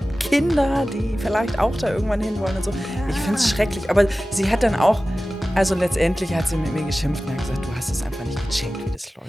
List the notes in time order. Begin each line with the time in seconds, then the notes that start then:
Already playing: C#4 D#5
0.01 A#1 G#3 C#4 F4 A#4, kick, closed hi-hat, cabasa
0.14 clap
0.25 F4 G#4 A#4 C#5, open hi-hat, cabasa
0.38 C#2 G#3 C#4 F4 A#4, closed hi-hat, cabasa
0.50 muted clean electric guitar stroke, kick, clap, closed hi-hat, cabasa
0.62 F4 G#4 A#4 C#5
0.75 A#2 G#3 C#4 F4 A#4, open hi-hat, cabasa
0.87 cross-stick, closed hi-hat, cabasa
1.00 kick, closed hi-hat, cabasa
1.12 F2 G#3 C#4 F4 A#4
1.23 D#2, muted clean electric guitar stroke, open hi-hat, cabasa
1.36 G#3 C#4 F4 C5, muted clean electric guitar stroke, cross-stick, closed hi-hat, cabasa
1.48 F4 G#4 A#4 C#5, kick, clap, closed hi-hat, cabasa
1.61 F2 G#3 C#4 F4 A#4
1.73 G#1, open hi-hat, cabasa
1.86 cross-stick, closed hi-hat, cabasa
1.98 D#2 F#3 C#4 F4 G#4 G#5, kick, closed hi-hat, cabasa, shaker
2.11 shaker
2.22 F4 F#4 G#4 C#5, open hi-hat, cabasa, shaker
2.35 F#2 F#3 C#4 G#4 F5, closed hi-hat, cabasa, shaker
2.46 muted clean electric guitar stroke, kick, clap, closed hi-hat, cabasa, shaker
2.59 F4 F#4 G#4 C#5, shaker
2.71 A#1 F#3 C#4 G#4 F5, open hi-hat, cabasa, shaker
2.85 cross-stick, closed hi-hat, cabasa, shaker
2.97 muted slap bass stroke, kick, closed hi-hat, cabasa, shaker
3.09 A#1 F#3 C#4 G#4 F5, shaker
3.20 G#2, muted clean electric guitar stroke, open hi-hat, cabasa, shaker
3.33 muted clean electric guitar stroke, cross-stick, closed hi-hat, cabasa, shaker
3.45 C#2 F4 F#4 G#4 A#4, kick, clap, closed hi-hat, cabasa, shaker
3.58 F#3 C#4 F4 G#4, shaker
3.70 D#2, open hi-hat, cabasa, shaker
3.83 cross-stick, closed hi-hat, cabasa, shaker
3.95 E2 F#3 D#4 E4 G#4, kick, closed hi-hat, cabasa, shaker
4.08 clap, shaker
4.19 E4 F#4 G#4 D#5, open hi-hat, cabasa, shaker
4.32 G#2 F#3 E4 G#4 D#5, closed hi-hat, cabasa, shaker
4.43 muted clean electric guitar stroke, kick, clap, closed hi-hat, cabasa, shaker
4.56 E4 F#4 G#4 D#5, shaker
4.68 E1 F#3 E4 G#4 D#5, open hi-hat, cabasa, shaker
4.81 cross-stick, closed hi-hat, cabasa, shaker
4.93 kick, closed hi-hat, cabasa, shaker
5.06 B1 F#3 E4 G#4 D#5, shaker
5.17 G#2, muted clean electric guitar stroke, open hi-hat, cabasa, shaker
5.29 muted clean electric guitar stroke, muted slap bass stroke, cross-stick, closed hi-hat, cabasa, shaker
5.42 B1 E4 F#4 G#4 E5, kick, clap, closed hi-hat, cabasa, shaker
5.55 F#3 D#4 E4 G#4, shaker
5.66 D#2 F4 F#4 G#4 C#5, open hi-hat, cabasa, shaker
5.79 cross-stick, closed hi-hat, cabasa, shaker
5.91 D#2 F#3 C#4 F4 G#4, kick, closed hi-hat, cabasa, shaker
6.05 shaker
6.15 F4 F#4 G#4 C#5, open hi-hat, cabasa, shaker
6.29 F#2 F#3 C#4 G#4 F5, closed hi-hat, cabasa, shaker
6.40 muted clean electric guitar stroke, kick, clap, closed hi-hat, cabasa, shaker
6.52 F4 F#4 G#4 C5, shaker
6.65 A#1 F#3 C#4 G#4 F5, open hi-hat, cabasa, shaker
6.78 cross-stick, closed hi-hat, cabasa, shaker
6.90 muted slap bass stroke, kick, closed hi-hat, cabasa, shaker
7.02 A#1 F#3 C#4 G#4 F5, shaker
7.14 G#2, muted clean electric guitar stroke, open hi-hat, cabasa, shaker
7.26 muted clean electric guitar stroke, cross-stick, closed hi-hat, cabasa, shaker
7.38 C#2 F4 F#4 G#4 C#5, kick, clap, closed hi-hat, cabasa, shaker
7.51 F#3 C#4 F4 G#4, shaker
7.64 D#2, open hi-hat, cabasa, shaker
7.76 cross-stick, closed hi-hat, cabasa, shaker
7.88 A#1 G#3 C#4 F4 A#4, kick, closed hi-hat, cabasa, shaker
8.01 clap, shaker
8.12 F4 G#4 A#4 C#5, open hi-hat, cabasa, shaker
8.25 C#2 G#3 C#4 F4 A#4, closed hi-hat, cabasa, shaker
8.37 muted clean electric guitar stroke, kick, clap, closed hi-hat, cabasa, shaker
8.49 F4 G#4 A#4 C#5, shaker
8.62 A#2 G#3 C#4 F4 A#4, open hi-hat, cabasa, shaker
8.74 cross-stick, closed hi-hat, cabasa, shaker
8.87 kick, closed hi-hat, cabasa, shaker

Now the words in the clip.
Kinder, die vielleicht auch da irgendwann hinwollen und so. Ja. Ich finde es schrecklich. Aber sie hat dann auch also letztendlich hat sie mit mir geschimpft und hat gesagt, du hast es einfach nicht gecheckt, wie das läuft.